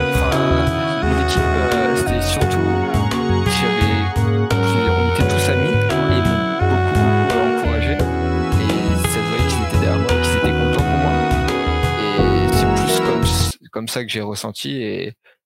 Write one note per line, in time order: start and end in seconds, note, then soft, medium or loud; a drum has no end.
0.00 2.02 C#3 medium
0.00 0.11 A#3 medium
0.00 2.02 B3 medium
0.00 2.03 C#4 medium
0.00 2.37 C#4 medium
0.00 0.11 F#4 medium
0.00 2.03 F#4 medium
0.00 0.11 A#4 medium
0.00 0.34 B4 loud
0.00 7.96 F#5 medium
0.00 2.38 D#6 medium
0.15 0.28 C#2 medium
0.15 cajon bass medium
0.32 0.60 C#3 loud
0.32 0.60 C#4 loud
0.32 1.04 E4 loud
0.32 0.60 F#4 loud
0.32 cajon slap loud
0.50 0.63 D#2 loud
0.67 0.93 D#3 loud
0.67 cajon bass medium
1.02 1.28 D#2 medium
1.02 1.16 G#3 medium
1.02 1.16 E4 medium
1.02 2.08 F#4 loud
1.02 1.16 G#4 loud
1.02 cajon slap soft
1.37 1.63 D#2 medium
1.37 1.65 G#3 medium
1.37 1.65 E4 medium
1.37 1.65 G#4 loud
1.37 cajon bass medium
1.54 cajon slap soft
1.72 1.99 A#3 loud
1.72 1.99 F#4 loud
1.72 1.99 A#4 loud
1.72 cajon slap loud
2.06 2.33 F1 medium
2.06 2.41 D#4 medium
2.40 2.81 F#2 loud
2.40 2.55 C#3 loud
2.40 5.16 A#3 medium
2.40 2.55 A#3 loud
2.40 5.17 C#4 medium
2.40 5.16 F#4 medium
2.40 3.07 F#4 medium
2.40 2.55 G#4 loud
2.40 5.18 G#4 medium
2.40 5.17 G#4 medium
2.40 5.18 A#5 medium
2.40 5.18 C#6 medium
2.40 cajon bass loud
2.76 2.90 F#3 medium
2.76 2.90 C#4 medium
2.76 2.90 A#4 medium
2.76 cajon slap soft
2.94 3.07 G#2 medium
2.94 cajon bass medium
3.11 3.39 C#3 medium
3.11 3.39 A#3 medium
3.11 3.39 F#4 loud
3.11 cajon slap loud
3.29 3.42 F#2 loud
3.46 3.72 F#3 loud
3.46 4.12 G#4 loud
3.46 cajon bass loud
3.81 4.07 F#2 medium
3.81 3.95 C#3 medium
3.81 3.95 A#3 medium
3.81 3.95 G#4 loud
3.81 cajon bass medium
4.16 4.42 G#2 medium
4.16 4.44 C#3 loud
4.16 4.44 A#3 medium
4.16 4.44 G#4 loud
4.16 cajon bass medium
4.50 4.77 G#2 medium
4.50 4.78 F#3 loud
4.50 4.78 C#4 loud
4.50 4.78 A#4 loud
4.50 5.21 A#4 loud
4.50 cajon slap loud
4.85 5.12 F2 medium
4.85 cajon slap soft
5.19 5.60 F#2 loud
5.19 7.95 D3 medium
5.19 5.34 G#3 medium
5.19 7.95 B3 medium
5.19 5.34 E4 medium
5.19 7.96 F#4 medium
5.19 5.34 G#4 loud
5.19 5.91 B4 loud
5.19 7.96 C#5 medium
5.19 cajon bass loud
5.55 5.69 A#3 medium
5.55 5.69 F#4 medium
5.55 5.69 A#4 medium
5.55 cajon slap soft
5.73 5.86 G#2 medium
5.90 6.18 D3 loud
5.90 6.18 C#4 loud
5.90 6.61 E4 loud
5.90 6.18 F#4 loud
5.90 cajon slap loud
6.08 6.21 F#2 medium
6.25 6.51 F#3 loud
6.25 cajon bass loud
6.60 6.86 F#2 medium
6.60 6.74 G#3 medium
6.60 6.74 E4 medium
6.60 7.66 F#4 loud
6.60 6.74 G#4 loud
6.60 cajon slap soft
6.95 7.21 G#2 medium
6.95 7.23 G#3 medium
6.95 7.23 E4 loud
6.95 7.23 G#4 loud
6.95 cajon bass medium
7.13 cajon slap soft
7.30 7.58 A#3 loud
7.30 7.58 F#4 loud
7.30 7.58 A#4 loud
7.30 cajon slap loud
7.65 7.91 D#2 medium
7.65 8.01 D4 medium
7.65 cajon slap soft
7.98 8.39 E2 loud
7.98 10.39 E3 medium
7.98 8.13 E3 medium
7.98 10.39 B3 medium
7.98 8.13 C#4 medium
7.98 10.40 C#4 medium
7.98 8.69 F#4 medium
7.98 8.13 G#4 loud
7.98 10.40 G#4 medium
7.98 12.14 B4 medium
7.98 10.41 G#5 medium
7.98 10.41 E6 medium
7.98 cajon bass loud
8.34 8.48 A#3 medium
8.34 8.48 F#4 medium
8.34 8.48 A#4 medium
8.34 cajon slap soft
8.52 8.65 F#2 medium
8.52 cajon bass medium
8.69 8.97 F#3 loud
8.69 8.97 D#4 medium
8.69 8.97 F#4 loud
8.69 cajon slap loud
8.87 9.00 E2 loud
9.04 9.30 E3 medium
9.04 9.70 G#4 loud
9.04 cajon bass medium
9.39 9.65 E2 medium
9.39 9.53 E3 medium
9.39 9.53 C#4 medium
9.39 9.53 G#4 loud
9.39 cajon bass medium
9.74 10.00 F#2 medium
9.74 10.02 E3 loud
9.74 10.02 C#4 medium
9.74 10.02 G#4 loud
9.74 cajon bass medium
9.91 cajon slap soft
10.09 10.35 E2 medium
10.09 10.37 B3 loud
10.09 10.37 F#4 loud
10.09 10.75 B4 loud
10.09 10.37 A#5 loud
10.09 cajon slap loud
10.42 10.70 D#2 loud
10.42 12.14 D#3 medium
10.42 12.14 B3 medium
10.42 12.15 C#4 medium
10.42 12.15 F#4 medium
10.42 13.51 F#5 medium
10.42 12.16 D#6 medium
10.42 cajon slap soft
10.78 11.18 D#2 loud
10.78 10.92 G#3 medium
10.78 10.92 E4 medium
10.78 11.50 F#4 loud
10.78 10.92 G#4 loud
10.78 cajon bass loud
11.13 11.27 A#3 medium
11.13 11.27 F#4 medium
11.13 11.27 A#4 medium
11.13 cajon slap soft
11.31 11.44 C#2 medium
11.31 cajon bass medium
11.48 11.76 D#3 loud
11.48 11.76 C#4 loud
11.48 11.76 F#4 loud
11.48 12.20 G#4 loud
11.48 cajon slap loud
11.66 11.79 D#2 medium
11.83 12.09 D#3 loud
11.83 cajon bass medium
12.17 12.44 F#1 loud
12.17 13.51 E3 medium
12.17 12.32 G#3 medium
12.17 13.51 A#3 medium
12.17 13.51 C#4 medium
12.17 12.32 E4 medium
12.17 13.23 F#4 medium
12.17 13.51 F#4 medium
12.17 12.32 G#4 loud
12.17 13.51 A#5 medium
12.17 13.51 E6 loud
12.17 cajon slap soft
12.53 12.79 F#1 medium
12.53 12.81 G#3 loud
12.53 12.81 E4 medium
12.53 12.81 G#4 loud
12.53 cajon bass medium
12.71 cajon slap soft
12.88 13.16 F#3 loud
12.88 13.16 E4 loud
12.88 13.16 A#4 loud
12.88 cajon slap medium
13.05 cajon slap medium
13.23 13.49 F1 medium
13.23 cajon bass medium
13.40 cajon bass medium